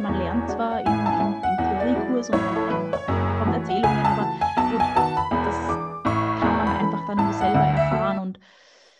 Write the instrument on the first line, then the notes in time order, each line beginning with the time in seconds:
honky-tonk piano
Already playing: C#5
0.08 E1 E2
0.48 G#3 D4 F#4
0.72 F#5
0.86 A1 A2 G#5
1.06 A5
1.19 A3 C#4 E4 G#5
1.43 F#5
1.58 E1 E2
1.80 D5
1.95 F#3 G#3 E4
2.32 A1 A2 C#5
2.56 A4
2.69 E3 A3 E4 B4
2.93 C#5
3.08 F#1 F#2
3.46 E3 A3 F#4
3.69 F#5
3.83 C#2 C#3 G#5
4.05 A5
4.19 E3 A3 F#4
4.41 G#5
4.57 B1 B2 A5
4.80 G#5
4.95 D#3 B3 F#4 A5
5.17 B5
5.31 E1 E2
5.68 E3 D4 G#4 D6
6.05 A1 A2 C#6
6.42 E1 E2
6.67 B5
6.80 E3 C#4 A4
7.17 A1 A2 A5
7.41 F#5
7.54 D2 D3
7.77 E5
7.91 F#3 A3 A4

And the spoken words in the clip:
man lernt zwar im, im, im Theoriekurs und man, man bekommt Erzählungen, aber gut, das kann man einfach dann nur selber erfahren und